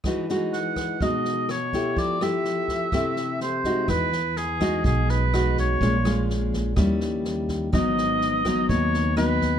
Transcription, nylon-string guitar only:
\new Staff \with { instrumentName = "Nylon-string guitar" } { \time 4/4 \key e \major \tempo 4 = 125 << { <gis dis' fis'>8 <gis dis' fis'>4. <gis dis' fis'>4 r8 <a e' g'>8~ | <a e' g'>8 <a e' g'>4. <a e' g'>4 r8 <gis dis' fis'>8~ | <gis dis' fis'>8 r4 <gis dis' fis'>4. <gis dis' fis'>4 | <gis cis' eis'>8 <gis cis' eis'>4. <g cis' e'>2 |
<fis b dis'>4. <fis b dis'>4. <fis b dis'>4 | } \\ { e2 b,2 | f2 c2 | e2 b,2 | ais,2 dis2 |
gis,2 dis2 | } >> }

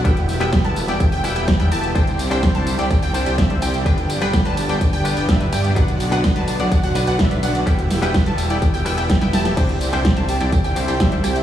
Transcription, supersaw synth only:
\new Staff \with { instrumentName = "Supersaw synth" } { \time 4/4 \key e \minor \tempo 4 = 126 <b e' e'' g''>8. <b e' g' e'' g''>8 <b e' g' e'' a''>8 <b e' g' e'' g''>16 <b e' g' e'' g''>16 <b e' g' e'' g''>16 <b e' g' e'' g''>16 <b e' g' e'' g''>8 <b e' g' e'' g''>16 <b e' g' e'' a''>8 | <e' g' d'' g''>8. <c' e' g' d'' g''>8 <c' e' g' d'' a''>8 <c' e' g' d'' g''>16 <c' e' g' d'' g''>16 <c' e' g' d'' g''>8 <c' e' g' d'' g''>16 <c' e' g' d''>16 r16 <c' e' g' d'' g''>8 | <b d' g' d'' g''>8. <b d' g' d'' g''>8 <b d' g' d'' a''>8 <b d' g' d'' g''>16 <b d' g' d''>16 <b d' g' d'' g''>8 <b d' g' d'' g''>16 <b d' g' e''>16 r16 <b d' g' d'' g''>8 | <b d' fis' d'' fis''>8. <b d' fis' d'' fis''>8 <b d' fis' d'' a''>8 <b d' fis' d'' fis''>16 <b d' fis' d'' fis''>16 <b d' fis' d'' fis''>8 <b d' fis' d'' fis''>16 <b d' fis' e''>16 r16 <b d' fis' d'' fis''>8 |
b8. <b e' g' e'' g''>8 <b e' g' e'' a''>8 <b e' g' e'' g''>16 <b e' g' e'' g''>16 <b e' g' e'' g''>16 <b e' g' e'' g''>16 <b e' g' e'' g''>8 <b e' g' e'' g''>16 <b e' g' e'' a''>8 | <c' e' g' d'' g''>8. <c' e' g' d'' g''>8 <c' e' g' d'' a''>8 <c' e' g' d'' g''>16 <c' e' g' d'' g''>16 <c' e' g' d'' g''>8 <c' e' g' d'' g''>16 <c' e' g' d'' e''>16 r16 <c' e' g' d'' g''>8 | }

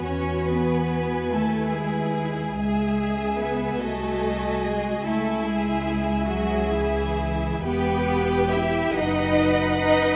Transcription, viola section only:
\new Staff \with { instrumentName = "Viola section" } { \time 6/8 \key cis \minor \tempo 4. = 47 fis'4. e'4. | gis'4. fis'4. | e'4. gis'4. | \key e \minor g'4. b'4. | }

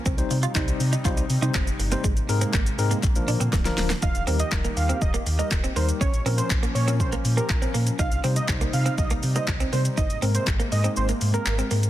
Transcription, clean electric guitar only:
\new Staff \with { instrumentName = "Clean electric guitar" } { \time 4/4 \key ees \major \tempo 4 = 121 c'16 r8 f'16 ees'16 r8 ees'16 f'16 r8 ees'16 c'16 r8 bes16 | aes16 r8 c'16 bes16 r8 bes16 r8 d'16 c'16 bes16 r8 bes16 | ees'16 r16 c'16 r8 bes16 r16 c'16 r16 bes16 r16 bes16 r16 c'16 bes16 r16 | des'16 r16 c'16 r8 bes16 r16 c'16 r16 bes16 r16 bes16 r16 c'16 bes16 r16 |
ees'16 r16 c'16 r8 bes16 r16 c'16 r16 bes16 r16 bes16 r16 c'16 bes16 r16 | ees'16 r16 c'16 r8 bes16 r16 c'16 r16 bes16 r16 bes16 r16 c'16 bes16 r16 | }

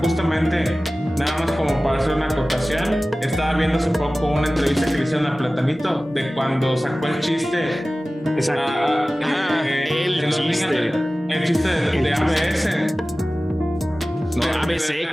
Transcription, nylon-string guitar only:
\new Staff \with { instrumentName = "Nylon-string guitar" } { \time 4/4 \key ees \minor \tempo 4 = 146 ges''4 f''8 ees''8 f''4 ees''8 d''8 | ees''4 f''8 ees''8 d''4 ees''8 f''8 | ges''4 f''8 ees''8 d''8 ees''4 f''8 | ees'4 f'8 ees'8 d'4 ees'8 f'8 |
ges'4 f'8 ees'8 f'4 ees'8 d'8 | ees'4 f'8 ees'8 d'4 ees'8 f'8 | ges'4 f'8 ees'8 d'8 ees'4 f'8 | ees'4 f'8 ees'8 d'4 ees'8 f'8 |
ges'4 f'8 ees'8 f'4 ees'8 d'8 | }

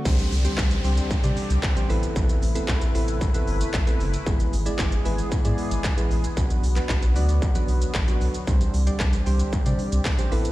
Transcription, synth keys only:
\new Staff \with { instrumentName = "Synth keys" } { \time 4/4 \key c \lydian \tempo 4 = 114 <g c' d' g' c''>8 r16 <g c' d' g' c''>8 r16 <g c' d' g' c''>8 r16 <g c' d' g' d''>8. r16 <g c' d' g' c''>16 <b c' e' a' b'>8~ | <b c' e' a' b'>8 r16 <b c' e' a' b'>8 r16 <b c' e' a' b'>8 r16 <b c' e' a' b'>8. r16 <b c' e' a' b'>8 r16 | <gis b e' gis' b'>8 r16 <gis b e' gis' d''>8 r16 <gis b e' gis' b'>8 r16 <gis b e' gis' d''>8. r16 <gis b e' gis' b'>8 r16 | <fis b d' fis' b'>8 r16 <fis b d' fis' b'>8 r16 <fis b d' fis' d''>8 r16 <fis b d' fis' b'>8. r16 <fis b d' fis' b'>8 r16 |
<g c' d' g' c''>8 r16 <g c' d' g' d''>8 r16 <g c' d' g' c''>8 r16 <g c' d' g' d''>8. r16 <g c' d' g' c''>16 <b c' e' a' b'>8 | }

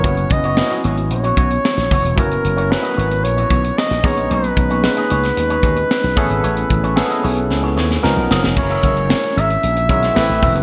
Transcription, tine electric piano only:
\new Staff \with { instrumentName = "Tine electric piano" } { \time 4/4 \key fis \mixolydian \tempo 4 = 113 <fis b cis' e' b'>8 r8 <fis b cis' e' fis'>4. r4. | <fis b cis' e' cis''>8 r8 <fis b cis' e' ais' b'>4. r4 <gis b cis' dis' ais''>8~ | <gis b cis' dis' ais''>8 r8 <gis b cis' dis' b'>4. r4 <b cis' e' gis' a'>8~ | <b cis' e' gis' a'>8 r8 <b cis' e' gis' a'>4. r8 <eis b cis' dis' ais'>4 |
<gis cis' e' fis' gis' ais'>4. r4 <gis cis' e' fis' cis''>8 <a b c' e' g' b'>4 | }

